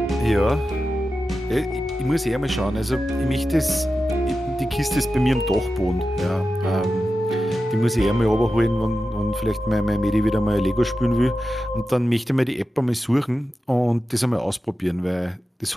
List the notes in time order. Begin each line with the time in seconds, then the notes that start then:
Already playing: G#3 C#4 F4
0.08 C#2 G#4, snare, hi-hat pedal, ride
0.49 ride
0.68 C2 G3 A#3 D#4 G4, ride
1.12 F#4
1.28 A#1, snare, hi-hat pedal, ride
1.72 F#4
1.89 A1, ride
2.48 B1 G3 C#4 F#4, snare, hi-hat pedal, ride
2.89 C#4, ride
3.08 C#2 G#3 F4, ride
3.52 D#4
3.69 C2, snare, hi-hat pedal, ride
4.09 G#3 C#4 F4, ride
4.29 A#1, snare, ride
4.71 G#4, kick
4.91 G#1, snare, hi-hat pedal, ride
5.33 A#4, ride
5.53 C2 F#4, ride
5.99 G#4
6.18 G2, snare, hi-hat pedal, ride
6.63 G3 C#4 F#4 A4
6.83 A2, ride
7.30 G3 C#4 F#4
7.51 B2, snare, hi-hat pedal, ride
7.98 G#1 G#3 C4 F#4 A#4 C5, kick, crash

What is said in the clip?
Ja. Ich, ich, muss eher mal schauen. Also, ich möchte das, die Kiste ist bei mir im Dachboden. Ja. Ähm, die muss ich eher mal überholen, wenn, wenn vielleicht mein, mein Medi wieder mal Lego spielen will. Und dann möchte ich mal die App einmal suchen und das einmal ausprobieren, weil das